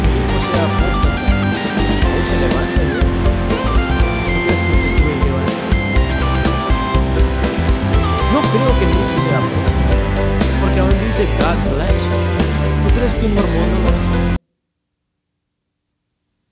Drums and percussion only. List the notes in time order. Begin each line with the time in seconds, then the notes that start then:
0.04 kick, ride
0.29 ride
0.54 snare, ride
0.79 kick, ride
1.02 kick, ride
1.15 snare
1.27 kick, ride
1.52 snare
1.65 snare
1.77 snare
1.89 snare
2.01 kick, ride, tambourine, crash
2.15 snare, tambourine
2.26 ride, tambourine
2.51 snare, ride, tambourine
2.76 kick, ride, tambourine
2.90 tambourine
3.01 kick, ride
3.14 snare, tambourine
3.25 kick, ride, tambourine
3.40 tambourine
3.50 snare, ride, tambourine
3.75 kick, ride
3.99 kick, ride, tambourine
4.25 ride, tambourine
4.49 snare, ride, tambourine
4.61 tambourine
4.73 kick, ride, tambourine
4.86 tambourine
4.98 kick, ride
5.10 tambourine
5.22 kick, ride, tambourine
5.36 tambourine
5.46 snare, ride, tambourine
5.71 kick, ride, tambourine
5.96 kick, ride, tambourine
6.09 snare, tambourine
6.21 ride, tambourine
6.45 snare, ride, tambourine
6.59 tambourine
6.70 kick, ride, tambourine
6.82 tambourine
6.94 kick, ride
7.08 tambourine
7.19 kick, ride, tambourine
7.32 tambourine
7.43 snare, ride, tambourine
7.68 kick, ride, tambourine
7.93 kick, ride, tambourine
8.08 tambourine
8.18 ride, tambourine
8.34 tambourine
8.43 snare, ride, tambourine
8.58 tambourine
8.69 kick, ride, tambourine
8.81 tambourine
8.93 kick, snare
9.06 snare, tambourine
9.18 high tom, tambourine
9.30 high tom, tambourine
9.42 mid tom, tambourine
9.55 mid tom, tambourine
9.68 floor tom, tambourine
9.80 floor tom, tambourine
9.92 kick, crash
10.16 ride, tambourine
10.41 snare, ride, tambourine
10.66 ride, tambourine
10.91 kick, ride, tambourine
11.16 ride, tambourine
11.40 snare, ride, tambourine
11.65 ride, tambourine
11.90 kick, ride
12.14 ride, tambourine
12.39 snare, ride, tambourine
12.64 ride, tambourine
12.89 kick, ride, tambourine
13.14 ride, tambourine
13.38 snare, ride, tambourine
13.64 ride, tambourine
13.88 kick, ride
14.01 snare
14.13 ride, tambourine